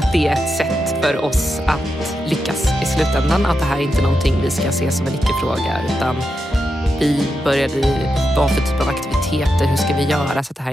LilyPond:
<<
  \new Staff \with { instrumentName = "Mandolin" } { \time 4/4 \key c \major \tempo 4 = 92 g''8 e''4 ees''2 r8 | g''8 e''8 d''8 c''8 c''4 r4 | c'''8 a''8 g''8 f''8 f''4 r4 | g''8 e''8 d''8 c''8 c'''8 a''8 g''8 f''8 | }
  \new Staff \with { instrumentName = "Twelve-string acoustic guitar" } { \time 4/4 \key c \major <e g c' e' c''>8 <c' e' c''>8 <e g c' e' c''>8 <c' e' c''>8 <g ees' g' bes'>8 <ees' g' bes'>8 <ees g ees' g' bes'>8 <ees' g' bes'>8 | <c e g c' e' c''>8 <g c' e' c''>8 <c e g c' e' c''>8 <g c' e' c''>8 <a d' a' c''>8 <d' a' c''>8 <f a d' a' c''>8 <d' a' c''>8 | <e g c' e' c''>8 <c' e' c''>8 <e g c' e' c''>8 <c' c''>8 <bes ees' g' bes'>8 <ees' g' bes'>8 <ees bes ees' g' bes'>8 <ees' g' bes'>8 | <c e g c' e' c''>8 <g c' e' c''>8 <c e g c' e' c''>8 <g c' e' c''>8 <a d' a' c''>8 <d' a' c''>8 <f a d' a' c''>8 <d' a' c''>8 | }
  \new Staff \with { instrumentName = "Overdriven electric guitar" } { \time 4/4 \key c \major <e g c' g'>2 <ees bes ees' g'>2 | <c e g c' e'>2 <f, c f a c' f'>2 | <e g c' g'>2 <ees bes ees' g'>2 | <c e g c' e'>2 <f, c f a c' f'>2 | }
  \new Staff \with { instrumentName = "Upright bass" } { \clef bass \time 4/4 \key c \major e,2 ees,8 ees,4. | c,2 f,8 f,4. | e,2 ees,8 ees,4. | c,2 f,8 f,4. | }
  \new DrumStaff \with { instrumentName = "Drums" } \drummode { \time 4/4 <hh bd>8 hh16 hh16 <hh sn>8 hh8 <bd sn>8 sn16 sn16 sn8 sn16 sn16 | <cymc bd>8 hh8 <hh sn>8 hh8 <hh bd>8 <hh bd>8 <hh sn>16 sn16 hh16 hh16 | <hh bd>8 hh8 <hh sn>8 hh16 hh16 <hh bd>8 <hh bd>16 hh16 <hh sn>8 hh16 hh16 | <hh bd>8 hh8 <hh sn>8 hh8 <hh bd>8 <hh bd>8 <hh sn>8 hh16 hh16 | }
>>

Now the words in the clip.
att det är ett sätt för oss att lyckas i slutändan. Att det här är inte någonting vi ska se som en icke-fråga utan vi började, vad för typ av aktiviteter, hur ska vi göra så att det här